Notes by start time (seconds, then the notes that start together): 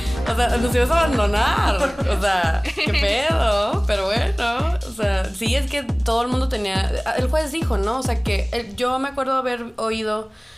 Already playing: D#3 A#3 C4 G4
0.06 C2, open hi-hat, tambourine
0.17 C2 D#3 A#3 C4 G4, clap, closed hi-hat, tambourine
0.28 D#3 A#3 C4 G4, kick, clap, closed hi-hat, tambourine
0.39 C2, closed hi-hat
0.49 C2 D#3 A#3 C4 G4, open hi-hat, tambourine
0.60 C2, closed hi-hat, tambourine
0.71 D#3 A#3 C4 G4, kick, closed hi-hat, tambourine
0.82 C2, closed hi-hat, tambourine
0.92 C2 D#3 A#3 C4 G4, open hi-hat, tambourine
1.03 C2, closed hi-hat, tambourine
1.14 D#3 A#3 C4 G4, kick, clap, closed hi-hat, tambourine
1.25 C2, closed hi-hat
1.36 C2, open hi-hat, tambourine
1.46 C2, closed hi-hat, tambourine
1.57 kick, closed hi-hat, tambourine
1.68 closed hi-hat, tambourine
1.79 open hi-hat, tambourine
1.90 closed hi-hat, tambourine
2.00 kick, closed hi-hat, tambourine
2.11 closed hi-hat
2.21 open hi-hat, tambourine
2.33 closed hi-hat, tambourine
2.43 kick, closed hi-hat, tambourine
2.54 closed hi-hat, tambourine
2.65 open hi-hat, tambourine
2.76 closed hi-hat, tambourine
2.86 kick, closed hi-hat, tambourine
2.98 closed hi-hat
3.08 open hi-hat, tambourine
3.19 closed hi-hat, tambourine
3.30 kick, closed hi-hat, tambourine
3.41 closed hi-hat, tambourine
3.51 open hi-hat, tambourine
3.62 closed hi-hat, tambourine
3.73 kick, closed hi-hat, tambourine
3.84 closed hi-hat
3.95 open hi-hat, tambourine
4.05 closed hi-hat, tambourine
4.16 kick, closed hi-hat, tambourine
4.27 closed hi-hat, tambourine
4.38 open hi-hat, tambourine
4.49 closed hi-hat, tambourine
4.59 kick, closed hi-hat, tambourine
4.70 closed hi-hat
4.81 open hi-hat, tambourine
4.92 closed hi-hat, tambourine
5.03 kick, closed hi-hat
5.13 closed hi-hat
5.24 open hi-hat
5.35 closed hi-hat
5.46 kick, closed hi-hat
5.57 closed hi-hat
5.67 open hi-hat
5.78 closed hi-hat
5.89 kick, closed hi-hat
6.00 closed hi-hat
6.11 open hi-hat
6.21 closed hi-hat
6.32 kick, closed hi-hat
6.43 closed hi-hat
6.54 open hi-hat
6.65 closed hi-hat
6.75 kick, closed hi-hat
6.86 closed hi-hat
6.97 open hi-hat
7.08 closed hi-hat
7.18 kick, closed hi-hat
7.29 closed hi-hat
7.40 open hi-hat
7.51 closed hi-hat
7.62 kick, closed hi-hat
7.72 closed hi-hat
7.83 open hi-hat
7.94 closed hi-hat
8.05 kick, closed hi-hat
8.16 closed hi-hat
8.26 kick, crash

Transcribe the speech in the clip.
o sea, nos ibas a abandonar. O sea, qué pedo. Pero bueno, o sea, sí, es que todo el mundo tenía. El juez dijo, ¿no? O sea, que yo me acuerdo haber oído